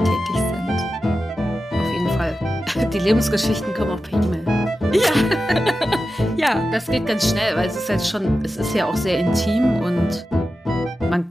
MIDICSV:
0, 0, Header, 1, 5, 480
1, 0, Start_track
1, 0, Key_signature, 0, "minor"
1, 0, Tempo, 343643
1, 15, Time_signature, 3, 2, 24, 8
1, 15567, End_track
2, 0, Start_track
2, 0, Title_t, "Violin"
2, 0, Program_c, 0, 40
2, 30, Note_on_c, 0, 84, 106
2, 355, Note_off_c, 0, 84, 0
2, 2399, Note_on_c, 0, 83, 95
2, 2901, Note_on_c, 0, 76, 79
2, 2922, Note_off_c, 0, 83, 0
2, 3263, Note_off_c, 0, 76, 0
2, 7420, Note_on_c, 0, 79, 79
2, 7682, Note_on_c, 0, 81, 89
2, 7703, Note_off_c, 0, 79, 0
2, 8140, Note_off_c, 0, 81, 0
2, 8148, Note_on_c, 0, 83, 83
2, 8613, Note_off_c, 0, 83, 0
2, 15567, End_track
3, 0, Start_track
3, 0, Title_t, "Bandoneon"
3, 0, Program_c, 1, 23
3, 490, Note_on_c, 1, 76, 83
3, 714, Note_off_c, 1, 76, 0
3, 724, Note_on_c, 1, 77, 86
3, 951, Note_off_c, 1, 77, 0
3, 955, Note_on_c, 1, 79, 104
3, 1297, Note_on_c, 1, 81, 83
3, 1334, Note_off_c, 1, 79, 0
3, 1358, Note_off_c, 1, 81, 0
3, 1419, Note_on_c, 1, 77, 92
3, 1799, Note_on_c, 1, 76, 83
3, 1806, Note_off_c, 1, 77, 0
3, 1856, Note_off_c, 1, 76, 0
3, 1916, Note_on_c, 1, 74, 69
3, 2597, Note_off_c, 1, 74, 0
3, 3412, Note_on_c, 1, 79, 89
3, 3622, Note_off_c, 1, 79, 0
3, 3659, Note_on_c, 1, 77, 76
3, 3759, Note_off_c, 1, 77, 0
3, 3879, Note_on_c, 1, 76, 91
3, 3983, Note_off_c, 1, 76, 0
3, 4097, Note_on_c, 1, 74, 86
3, 4999, Note_off_c, 1, 74, 0
3, 5057, Note_on_c, 1, 72, 75
3, 5499, Note_off_c, 1, 72, 0
3, 6256, Note_on_c, 1, 80, 105
3, 6472, Note_off_c, 1, 80, 0
3, 6508, Note_on_c, 1, 76, 100
3, 6610, Note_off_c, 1, 76, 0
3, 6749, Note_on_c, 1, 74, 99
3, 6847, Note_off_c, 1, 74, 0
3, 6853, Note_on_c, 1, 72, 80
3, 6904, Note_off_c, 1, 72, 0
3, 6961, Note_on_c, 1, 71, 83
3, 8113, Note_off_c, 1, 71, 0
3, 9144, Note_on_c, 1, 81, 84
3, 9378, Note_on_c, 1, 77, 89
3, 9394, Note_off_c, 1, 81, 0
3, 9488, Note_off_c, 1, 77, 0
3, 9612, Note_on_c, 1, 76, 85
3, 9723, Note_off_c, 1, 76, 0
3, 9850, Note_on_c, 1, 74, 87
3, 10764, Note_off_c, 1, 74, 0
3, 10824, Note_on_c, 1, 72, 72
3, 11269, Note_off_c, 1, 72, 0
3, 12047, Note_on_c, 1, 84, 102
3, 12253, Note_off_c, 1, 84, 0
3, 12273, Note_on_c, 1, 81, 89
3, 12486, Note_off_c, 1, 81, 0
3, 12510, Note_on_c, 1, 77, 90
3, 12613, Note_off_c, 1, 77, 0
3, 12751, Note_on_c, 1, 76, 84
3, 13212, Note_off_c, 1, 76, 0
3, 13233, Note_on_c, 1, 76, 77
3, 13669, Note_off_c, 1, 76, 0
3, 13697, Note_on_c, 1, 74, 67
3, 14143, Note_off_c, 1, 74, 0
3, 14921, Note_on_c, 1, 83, 87
3, 15134, Note_off_c, 1, 83, 0
3, 15160, Note_on_c, 1, 79, 85
3, 15263, Note_off_c, 1, 79, 0
3, 15388, Note_on_c, 1, 77, 81
3, 15493, Note_off_c, 1, 77, 0
3, 15567, End_track
4, 0, Start_track
4, 0, Title_t, "Nylon-string guitar"
4, 0, Program_c, 2, 24
4, 468, Note_on_c, 2, 48, 76
4, 468, Note_on_c, 2, 53, 74
4, 468, Note_on_c, 2, 57, 72
4, 479, Note_on_c, 2, 60, 79
4, 480, Note_on_c, 2, 65, 76
4, 714, Note_off_c, 2, 48, 0
4, 714, Note_off_c, 2, 53, 0
4, 714, Note_off_c, 2, 57, 0
4, 720, Note_off_c, 2, 60, 0
4, 720, Note_off_c, 2, 65, 0
4, 935, Note_on_c, 2, 48, 61
4, 942, Note_on_c, 2, 57, 63
4, 945, Note_on_c, 2, 53, 59
4, 948, Note_on_c, 2, 60, 64
4, 949, Note_on_c, 2, 65, 71
4, 1187, Note_off_c, 2, 48, 0
4, 1191, Note_off_c, 2, 57, 0
4, 1192, Note_off_c, 2, 53, 0
4, 1193, Note_off_c, 2, 60, 0
4, 1194, Note_off_c, 2, 65, 0
4, 1434, Note_on_c, 2, 47, 84
4, 1447, Note_on_c, 2, 52, 89
4, 1447, Note_on_c, 2, 56, 83
4, 1448, Note_on_c, 2, 59, 88
4, 1449, Note_on_c, 2, 64, 98
4, 1566, Note_off_c, 2, 47, 0
4, 1572, Note_off_c, 2, 56, 0
4, 1573, Note_off_c, 2, 52, 0
4, 1573, Note_off_c, 2, 59, 0
4, 1573, Note_off_c, 2, 64, 0
4, 1911, Note_on_c, 2, 47, 63
4, 1914, Note_on_c, 2, 52, 62
4, 1916, Note_on_c, 2, 56, 59
4, 1919, Note_on_c, 2, 59, 73
4, 1920, Note_on_c, 2, 64, 65
4, 2155, Note_off_c, 2, 47, 0
4, 2157, Note_off_c, 2, 52, 0
4, 2157, Note_off_c, 2, 56, 0
4, 2159, Note_off_c, 2, 59, 0
4, 2159, Note_off_c, 2, 64, 0
4, 2390, Note_on_c, 2, 47, 56
4, 2392, Note_on_c, 2, 52, 58
4, 2400, Note_on_c, 2, 59, 54
4, 2401, Note_on_c, 2, 56, 52
4, 2413, Note_on_c, 2, 64, 61
4, 2638, Note_off_c, 2, 47, 0
4, 2639, Note_off_c, 2, 52, 0
4, 2643, Note_off_c, 2, 59, 0
4, 2644, Note_off_c, 2, 56, 0
4, 2650, Note_off_c, 2, 64, 0
4, 2860, Note_on_c, 2, 48, 83
4, 2861, Note_on_c, 2, 52, 79
4, 2862, Note_on_c, 2, 60, 85
4, 2866, Note_on_c, 2, 55, 83
4, 2871, Note_on_c, 2, 64, 87
4, 3004, Note_off_c, 2, 48, 0
4, 3005, Note_off_c, 2, 52, 0
4, 3006, Note_off_c, 2, 60, 0
4, 3008, Note_off_c, 2, 55, 0
4, 3010, Note_off_c, 2, 64, 0
4, 3356, Note_on_c, 2, 48, 57
4, 3360, Note_on_c, 2, 52, 65
4, 3362, Note_on_c, 2, 55, 64
4, 3370, Note_on_c, 2, 60, 62
4, 3370, Note_on_c, 2, 64, 74
4, 3603, Note_off_c, 2, 48, 0
4, 3605, Note_off_c, 2, 52, 0
4, 3607, Note_off_c, 2, 55, 0
4, 3611, Note_off_c, 2, 60, 0
4, 3611, Note_off_c, 2, 64, 0
4, 3838, Note_on_c, 2, 48, 61
4, 3843, Note_on_c, 2, 52, 65
4, 3843, Note_on_c, 2, 55, 61
4, 3847, Note_on_c, 2, 64, 64
4, 3854, Note_on_c, 2, 60, 68
4, 4083, Note_off_c, 2, 48, 0
4, 4086, Note_off_c, 2, 52, 0
4, 4086, Note_off_c, 2, 55, 0
4, 4087, Note_off_c, 2, 64, 0
4, 4091, Note_off_c, 2, 60, 0
4, 4306, Note_on_c, 2, 50, 92
4, 4308, Note_on_c, 2, 57, 91
4, 4314, Note_on_c, 2, 62, 95
4, 4319, Note_on_c, 2, 65, 90
4, 4447, Note_off_c, 2, 50, 0
4, 4447, Note_off_c, 2, 57, 0
4, 4451, Note_off_c, 2, 62, 0
4, 4453, Note_off_c, 2, 65, 0
4, 4788, Note_on_c, 2, 50, 67
4, 4790, Note_on_c, 2, 57, 65
4, 4793, Note_on_c, 2, 62, 68
4, 4794, Note_on_c, 2, 65, 69
4, 5036, Note_off_c, 2, 50, 0
4, 5037, Note_off_c, 2, 57, 0
4, 5039, Note_off_c, 2, 62, 0
4, 5039, Note_off_c, 2, 65, 0
4, 5269, Note_on_c, 2, 50, 65
4, 5275, Note_on_c, 2, 57, 58
4, 5282, Note_on_c, 2, 65, 65
4, 5287, Note_on_c, 2, 62, 57
4, 5513, Note_off_c, 2, 50, 0
4, 5516, Note_off_c, 2, 57, 0
4, 5520, Note_off_c, 2, 65, 0
4, 5522, Note_off_c, 2, 62, 0
4, 5760, Note_on_c, 2, 47, 83
4, 5768, Note_on_c, 2, 50, 83
4, 5769, Note_on_c, 2, 56, 88
4, 5770, Note_on_c, 2, 59, 90
4, 5772, Note_on_c, 2, 64, 102
4, 5887, Note_off_c, 2, 47, 0
4, 5891, Note_off_c, 2, 50, 0
4, 5892, Note_off_c, 2, 56, 0
4, 5892, Note_off_c, 2, 59, 0
4, 5893, Note_off_c, 2, 64, 0
4, 6229, Note_on_c, 2, 47, 74
4, 6231, Note_on_c, 2, 56, 85
4, 6240, Note_on_c, 2, 64, 81
4, 6242, Note_on_c, 2, 59, 75
4, 6244, Note_on_c, 2, 50, 72
4, 6469, Note_off_c, 2, 47, 0
4, 6470, Note_off_c, 2, 56, 0
4, 6475, Note_off_c, 2, 64, 0
4, 6476, Note_off_c, 2, 59, 0
4, 6477, Note_off_c, 2, 50, 0
4, 6712, Note_on_c, 2, 56, 68
4, 6715, Note_on_c, 2, 47, 63
4, 6719, Note_on_c, 2, 50, 72
4, 6719, Note_on_c, 2, 59, 65
4, 6721, Note_on_c, 2, 64, 67
4, 6949, Note_off_c, 2, 56, 0
4, 6951, Note_off_c, 2, 47, 0
4, 6953, Note_off_c, 2, 50, 0
4, 6953, Note_off_c, 2, 59, 0
4, 6954, Note_off_c, 2, 64, 0
4, 7188, Note_on_c, 2, 48, 89
4, 7188, Note_on_c, 2, 52, 95
4, 7189, Note_on_c, 2, 59, 93
4, 7195, Note_on_c, 2, 57, 95
4, 7201, Note_on_c, 2, 64, 84
4, 7317, Note_off_c, 2, 48, 0
4, 7317, Note_off_c, 2, 52, 0
4, 7318, Note_off_c, 2, 59, 0
4, 7321, Note_off_c, 2, 57, 0
4, 7324, Note_off_c, 2, 64, 0
4, 7665, Note_on_c, 2, 48, 63
4, 7668, Note_on_c, 2, 52, 62
4, 7676, Note_on_c, 2, 64, 72
4, 7678, Note_on_c, 2, 57, 62
4, 7680, Note_on_c, 2, 59, 70
4, 7910, Note_off_c, 2, 48, 0
4, 7911, Note_off_c, 2, 52, 0
4, 7915, Note_off_c, 2, 64, 0
4, 7916, Note_off_c, 2, 57, 0
4, 7917, Note_off_c, 2, 59, 0
4, 8157, Note_on_c, 2, 48, 60
4, 8167, Note_on_c, 2, 52, 57
4, 8172, Note_on_c, 2, 59, 62
4, 8174, Note_on_c, 2, 57, 60
4, 8177, Note_on_c, 2, 64, 70
4, 8402, Note_off_c, 2, 48, 0
4, 8407, Note_off_c, 2, 52, 0
4, 8410, Note_off_c, 2, 59, 0
4, 8411, Note_off_c, 2, 57, 0
4, 8412, Note_off_c, 2, 64, 0
4, 8645, Note_on_c, 2, 52, 81
4, 8653, Note_on_c, 2, 57, 81
4, 8653, Note_on_c, 2, 60, 75
4, 8669, Note_on_c, 2, 64, 84
4, 8777, Note_off_c, 2, 52, 0
4, 8781, Note_off_c, 2, 57, 0
4, 8781, Note_off_c, 2, 60, 0
4, 8789, Note_off_c, 2, 64, 0
4, 9124, Note_on_c, 2, 52, 64
4, 9126, Note_on_c, 2, 57, 62
4, 9131, Note_on_c, 2, 60, 72
4, 9132, Note_on_c, 2, 64, 65
4, 9370, Note_off_c, 2, 52, 0
4, 9371, Note_off_c, 2, 57, 0
4, 9374, Note_off_c, 2, 60, 0
4, 9374, Note_off_c, 2, 64, 0
4, 9606, Note_on_c, 2, 64, 57
4, 9607, Note_on_c, 2, 52, 61
4, 9610, Note_on_c, 2, 57, 64
4, 9616, Note_on_c, 2, 60, 57
4, 9851, Note_off_c, 2, 52, 0
4, 9851, Note_off_c, 2, 64, 0
4, 9853, Note_off_c, 2, 57, 0
4, 9856, Note_off_c, 2, 60, 0
4, 10083, Note_on_c, 2, 53, 78
4, 10085, Note_on_c, 2, 60, 86
4, 10086, Note_on_c, 2, 57, 92
4, 10095, Note_on_c, 2, 65, 86
4, 10220, Note_off_c, 2, 53, 0
4, 10221, Note_off_c, 2, 57, 0
4, 10221, Note_off_c, 2, 60, 0
4, 10226, Note_off_c, 2, 65, 0
4, 10554, Note_on_c, 2, 53, 66
4, 10555, Note_on_c, 2, 57, 67
4, 10565, Note_on_c, 2, 60, 75
4, 10565, Note_on_c, 2, 65, 72
4, 10805, Note_off_c, 2, 53, 0
4, 10806, Note_off_c, 2, 57, 0
4, 10811, Note_off_c, 2, 60, 0
4, 10811, Note_off_c, 2, 65, 0
4, 11037, Note_on_c, 2, 53, 60
4, 11050, Note_on_c, 2, 57, 62
4, 11050, Note_on_c, 2, 65, 61
4, 11051, Note_on_c, 2, 60, 64
4, 11284, Note_off_c, 2, 53, 0
4, 11290, Note_off_c, 2, 57, 0
4, 11290, Note_off_c, 2, 65, 0
4, 11291, Note_off_c, 2, 60, 0
4, 11506, Note_on_c, 2, 50, 88
4, 11511, Note_on_c, 2, 65, 91
4, 11513, Note_on_c, 2, 57, 75
4, 11514, Note_on_c, 2, 60, 88
4, 11647, Note_off_c, 2, 50, 0
4, 11649, Note_off_c, 2, 65, 0
4, 11650, Note_off_c, 2, 57, 0
4, 11650, Note_off_c, 2, 60, 0
4, 11979, Note_on_c, 2, 50, 61
4, 11991, Note_on_c, 2, 57, 67
4, 11991, Note_on_c, 2, 60, 67
4, 11996, Note_on_c, 2, 65, 76
4, 12229, Note_off_c, 2, 50, 0
4, 12235, Note_off_c, 2, 57, 0
4, 12235, Note_off_c, 2, 60, 0
4, 12237, Note_off_c, 2, 65, 0
4, 12466, Note_on_c, 2, 57, 57
4, 12468, Note_on_c, 2, 50, 54
4, 12472, Note_on_c, 2, 65, 69
4, 12480, Note_on_c, 2, 60, 71
4, 12711, Note_off_c, 2, 57, 0
4, 12712, Note_off_c, 2, 50, 0
4, 12714, Note_off_c, 2, 65, 0
4, 12719, Note_off_c, 2, 60, 0
4, 12933, Note_on_c, 2, 47, 80
4, 12938, Note_on_c, 2, 52, 80
4, 12944, Note_on_c, 2, 59, 97
4, 12946, Note_on_c, 2, 56, 81
4, 12950, Note_on_c, 2, 64, 87
4, 13074, Note_off_c, 2, 47, 0
4, 13076, Note_off_c, 2, 52, 0
4, 13079, Note_off_c, 2, 59, 0
4, 13080, Note_off_c, 2, 56, 0
4, 13082, Note_off_c, 2, 64, 0
4, 13440, Note_on_c, 2, 52, 72
4, 13442, Note_on_c, 2, 47, 64
4, 13446, Note_on_c, 2, 59, 70
4, 13447, Note_on_c, 2, 56, 71
4, 13448, Note_on_c, 2, 64, 75
4, 13679, Note_off_c, 2, 52, 0
4, 13680, Note_off_c, 2, 47, 0
4, 13682, Note_off_c, 2, 56, 0
4, 13682, Note_off_c, 2, 59, 0
4, 13683, Note_off_c, 2, 64, 0
4, 13910, Note_on_c, 2, 52, 60
4, 13913, Note_on_c, 2, 56, 62
4, 13914, Note_on_c, 2, 47, 55
4, 13925, Note_on_c, 2, 59, 69
4, 13926, Note_on_c, 2, 64, 58
4, 14157, Note_off_c, 2, 52, 0
4, 14158, Note_off_c, 2, 47, 0
4, 14158, Note_off_c, 2, 56, 0
4, 14164, Note_off_c, 2, 59, 0
4, 14164, Note_off_c, 2, 64, 0
4, 14400, Note_on_c, 2, 47, 78
4, 14415, Note_on_c, 2, 55, 82
4, 14419, Note_on_c, 2, 52, 86
4, 14423, Note_on_c, 2, 59, 79
4, 14425, Note_on_c, 2, 64, 82
4, 14533, Note_off_c, 2, 47, 0
4, 14541, Note_off_c, 2, 55, 0
4, 14542, Note_off_c, 2, 52, 0
4, 14544, Note_off_c, 2, 59, 0
4, 14545, Note_off_c, 2, 64, 0
4, 14878, Note_on_c, 2, 47, 65
4, 14888, Note_on_c, 2, 55, 67
4, 14891, Note_on_c, 2, 52, 65
4, 14899, Note_on_c, 2, 59, 68
4, 14900, Note_on_c, 2, 64, 78
4, 15123, Note_off_c, 2, 47, 0
4, 15128, Note_off_c, 2, 55, 0
4, 15129, Note_off_c, 2, 52, 0
4, 15133, Note_off_c, 2, 59, 0
4, 15134, Note_off_c, 2, 64, 0
4, 15370, Note_on_c, 2, 47, 62
4, 15370, Note_on_c, 2, 52, 66
4, 15381, Note_on_c, 2, 59, 61
4, 15382, Note_on_c, 2, 55, 56
4, 15387, Note_on_c, 2, 64, 58
4, 15567, Note_off_c, 2, 47, 0
4, 15567, Note_off_c, 2, 52, 0
4, 15567, Note_off_c, 2, 55, 0
4, 15567, Note_off_c, 2, 59, 0
4, 15567, Note_off_c, 2, 64, 0
4, 15567, End_track
5, 0, Start_track
5, 0, Title_t, "Double bass"
5, 0, Program_c, 3, 43
5, 23, Note_on_c, 3, 41, 97
5, 219, Note_off_c, 3, 41, 0
5, 484, Note_on_c, 3, 36, 64
5, 690, Note_off_c, 3, 36, 0
5, 971, Note_on_c, 3, 41, 56
5, 1173, Note_off_c, 3, 41, 0
5, 1228, Note_on_c, 3, 38, 56
5, 1448, Note_off_c, 3, 38, 0
5, 1457, Note_on_c, 3, 40, 91
5, 1655, Note_off_c, 3, 40, 0
5, 1926, Note_on_c, 3, 35, 59
5, 2130, Note_off_c, 3, 35, 0
5, 2424, Note_on_c, 3, 40, 57
5, 2622, Note_off_c, 3, 40, 0
5, 2666, Note_on_c, 3, 34, 53
5, 2881, Note_off_c, 3, 34, 0
5, 2889, Note_on_c, 3, 36, 82
5, 3098, Note_off_c, 3, 36, 0
5, 3373, Note_on_c, 3, 31, 58
5, 3580, Note_off_c, 3, 31, 0
5, 3857, Note_on_c, 3, 36, 59
5, 4060, Note_off_c, 3, 36, 0
5, 4098, Note_on_c, 3, 36, 59
5, 4319, Note_off_c, 3, 36, 0
5, 4328, Note_on_c, 3, 38, 96
5, 4535, Note_off_c, 3, 38, 0
5, 4814, Note_on_c, 3, 33, 61
5, 5017, Note_off_c, 3, 33, 0
5, 5291, Note_on_c, 3, 38, 62
5, 5492, Note_off_c, 3, 38, 0
5, 5537, Note_on_c, 3, 38, 58
5, 5762, Note_off_c, 3, 38, 0
5, 5770, Note_on_c, 3, 40, 98
5, 5969, Note_off_c, 3, 40, 0
5, 6252, Note_on_c, 3, 35, 65
5, 6448, Note_off_c, 3, 35, 0
5, 6725, Note_on_c, 3, 40, 65
5, 6924, Note_off_c, 3, 40, 0
5, 6971, Note_on_c, 3, 31, 60
5, 7179, Note_off_c, 3, 31, 0
5, 7188, Note_on_c, 3, 33, 93
5, 7395, Note_off_c, 3, 33, 0
5, 7675, Note_on_c, 3, 28, 58
5, 7881, Note_off_c, 3, 28, 0
5, 8168, Note_on_c, 3, 33, 57
5, 8375, Note_off_c, 3, 33, 0
5, 8648, Note_on_c, 3, 33, 85
5, 8857, Note_off_c, 3, 33, 0
5, 9154, Note_on_c, 3, 28, 56
5, 9353, Note_off_c, 3, 28, 0
5, 9622, Note_on_c, 3, 33, 60
5, 9826, Note_off_c, 3, 33, 0
5, 10118, Note_on_c, 3, 33, 89
5, 10315, Note_off_c, 3, 33, 0
5, 10592, Note_on_c, 3, 33, 55
5, 10792, Note_off_c, 3, 33, 0
5, 11065, Note_on_c, 3, 33, 61
5, 11266, Note_off_c, 3, 33, 0
5, 11547, Note_on_c, 3, 38, 97
5, 11744, Note_off_c, 3, 38, 0
5, 12017, Note_on_c, 3, 33, 63
5, 12216, Note_off_c, 3, 33, 0
5, 12499, Note_on_c, 3, 38, 58
5, 12696, Note_off_c, 3, 38, 0
5, 12740, Note_on_c, 3, 38, 53
5, 12968, Note_off_c, 3, 38, 0
5, 12976, Note_on_c, 3, 40, 87
5, 13173, Note_off_c, 3, 40, 0
5, 13456, Note_on_c, 3, 35, 55
5, 13654, Note_off_c, 3, 35, 0
5, 13929, Note_on_c, 3, 40, 58
5, 14133, Note_off_c, 3, 40, 0
5, 14417, Note_on_c, 3, 40, 84
5, 14620, Note_off_c, 3, 40, 0
5, 14896, Note_on_c, 3, 35, 55
5, 15100, Note_off_c, 3, 35, 0
5, 15361, Note_on_c, 3, 40, 63
5, 15567, Note_off_c, 3, 40, 0
5, 15567, End_track
0, 0, End_of_file